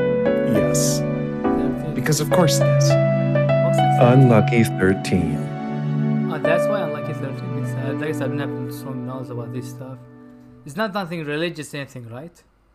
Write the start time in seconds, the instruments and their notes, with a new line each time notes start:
Already playing: ambient pad D3 A3 B3, tine electric piano B3 D4 F#4 A4, grand piano B4
0.25 tine electric piano B3 D4 F#4 A4, grand piano C#5
0.55 tine electric piano B3 D4 F#4 B4, grand piano D5
1.44 ambient pad C#3 G3 E4, tine electric piano B3 C#4 E4 G4
2.31 grand piano C#5
2.61 grand piano D5
2.90 grand piano E5
3.35 grand piano D5
3.49 grand piano E5
3.78 grand piano F#5
4.09 ambient pad D3 A3 C#4 F#4
6.44 ambient pad B2 B3 D4 A4, grand piano D5